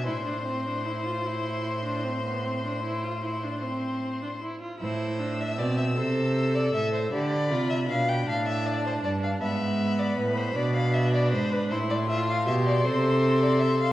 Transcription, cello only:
X:1
M:12/8
L:1/8
Q:3/8=52
K:Am
V:1 name="Cello" clef=bass
A,,8- A,,3 z | A,,2 B,, C,2 A,, D, C, B,, A,,2 G,, | ^G,,2 A,, B,,2 G,, A,,2 B,, C,3 |]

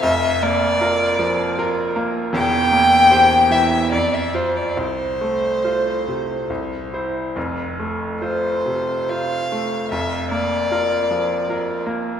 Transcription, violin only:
X:1
M:3/4
L:1/16
Q:1/4=74
K:F
V:1 name="Violin"
e2 d8 z2 | g6 e2 d e c d | c8- c2 z2 | z4 c4 f4 |
e2 d8 z2 |]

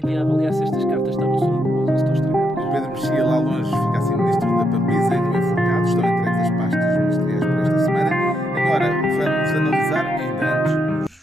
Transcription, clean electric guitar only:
X:1
M:4/4
L:1/8
Q:1/4=130
K:Cphr
V:1 name="Clean electric guitar"
E2 G F z G F G | E2 G F z E3 | F2 G F z G F G | F2 G F z E3 |
E2 G F z G F G | E2 G F z E3 |]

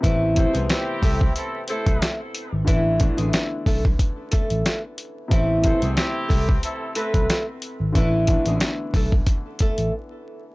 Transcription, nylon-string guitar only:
X:1
M:4/4
L:1/16
Q:"Swing 16ths" 1/4=91
K:Am
V:1 name="Nylon-string guitar"
[E,E]3 [^G,^G] z2 [A,A] z3 [A,A]3 z3 | [E,E]3 [^G,^G] z2 [A,A] z3 [A,A]3 z3 | [E,E]3 [^G,^G] z2 [A,A] z3 [A,A]3 z3 | [E,E]3 [^G,^G] z2 [A,A] z3 [A,A]2 z4 |]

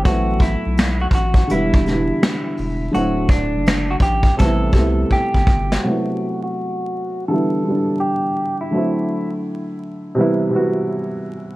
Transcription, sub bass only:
X:1
M:4/4
L:1/16
Q:"Swing 16ths" 1/4=83
K:Ador
V:1 name="Sub bass" clef=bass
A,,,3 B,,,3 A,,,2 E,,,4 z2 E,,,2 | D,,,3 F,,,3 A,,,2 A,,,2 C,,2 z G,,, G,,,2 | z16 | z16 |]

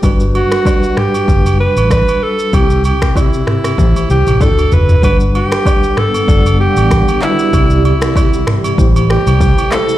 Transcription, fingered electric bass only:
X:1
M:4/4
L:1/16
Q:"Swing 16ths" 1/4=96
K:G
V:1 name="Fingered electric bass" clef=bass
G,,,3 z4 z F,,,3 A,,,2 z3 | C,,3 z4 z A,,, z C,, A,,, D,,2 F,,,2 | G,,,3 z4 z F,,,3 A,,,2 z3 | C,,3 z4 z A,,,3 C,,2 z3 |]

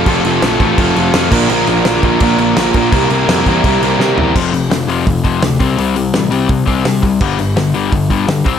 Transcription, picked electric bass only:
X:1
M:4/4
L:1/8
Q:1/4=168
K:Cmix
V:1 name="Picked electric bass" clef=bass
F,,, F,,, B,,, A,,, F,,, F,,, F,, B,,, | B,,, B,,, B,,, B,,, B,,, B,,, B,,, B,, | C,, C,, F,, E,, C,, C,, C, E,, | [K:Flyd] F,,,2 F,,,2 F,,,2 D,, C,, |
C,,2 A,,, C,, C,, C,, C, C,, | G,,,2 G,,,2 G,,,2 G,, C,, |]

